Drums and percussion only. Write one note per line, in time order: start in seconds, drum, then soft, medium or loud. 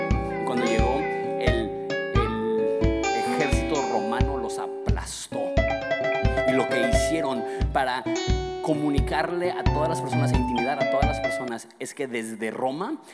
0.11 kick medium
0.79 kick medium
1.48 kick medium
2.16 kick medium
2.84 kick medium
3.53 kick medium
4.21 kick medium
4.89 kick medium
5.57 kick medium
6.25 kick medium
6.93 kick medium
7.61 kick medium
8.30 kick medium
8.98 kick medium
9.66 kick medium
10.34 kick medium
11.02 kick medium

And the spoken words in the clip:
Y cuando llegó el, el ejército romano los aplastó. Y lo que hicieron para comunicarle a todas las personas e intimidar a todas las personas es que desde Roma